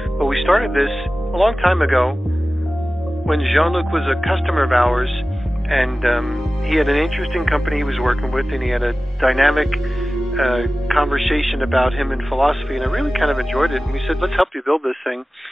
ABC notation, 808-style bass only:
X:1
M:4/4
L:1/16
Q:1/4=150
K:Ab
V:1 name="808-style bass" clef=bass
F,,,8- F,,,2 F,,,6 | E,,4 G,,2 E,,8- E,,2 | E,,8- E,,2 E,,6 | A,,,4 A,, A,,, A,,,8- A,,,2 |
A,,,8- A,,,2 A,,,6 | _G,,,4 B,,,2 G,,,8- G,,,2 | _G,,,8- G,,,2 G,,,6 | F,,,4 F,, F,,, F,,,8- F,,,2 |
F,,,8- F,,,2 F,,,6 |]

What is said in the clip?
But we started this a long time ago when Jean-Luc was a customer of ours and um, he had an interesting company he was working with and he had a dynamic uh, conversation about him and philosophy and I really kind of enjoyed it and we said let's help you build this thing.